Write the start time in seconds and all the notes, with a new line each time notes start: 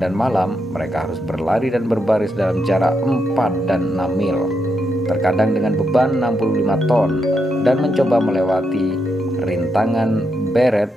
0.01 G#2
0.15 A#3
0.30 A#4
0.45 A#3
0.59 C4
0.72 A#3
0.87 A#4
1.01 A#3
1.15 D#3
1.30 A#3
1.44 A#4
1.58 A#3
1.72 C4
1.86 A#3
2.01 A#4
2.16 A#3
2.29 A#2
2.43 A#4
2.57 C#4
2.70 A#4
2.84 C#5
2.99 A#4
3.12 C#4
3.26 A#4
3.40 F3
3.55 A#4
3.68 C#4
3.81 A#4
3.95 C#5
4.09 A#4
4.23 C#4
4.37 A#4
4.51 G#2
4.64 A#4
4.78 C4
4.92 A#4
5.06 C5
5.20 A#4
5.33 C4
5.47 A#4
5.60 D#3
5.74 A#4
5.88 C4
6.00 A#4
6.13 C5
6.28 A#4
6.42 C4
6.55 A#4
6.68 D#3
6.81 F#4
6.96 C#4
7.09 F#4
7.23 C#5
7.37 F#4
7.51 C#4
7.65 F#4
7.78 F#3
7.94 F#4
8.07 C#4
8.21 F#4
8.34 C#5
8.49 F#4
8.64 C#4
8.77 F#4
8.91 G#2
9.06 A#4
9.20 C4
9.34 A#4
9.48 C5
9.63 A#4
9.77 C4
9.91 A#4
10.05 D#3
10.18 A#4
10.33 C4
10.47 A#4
10.61 C5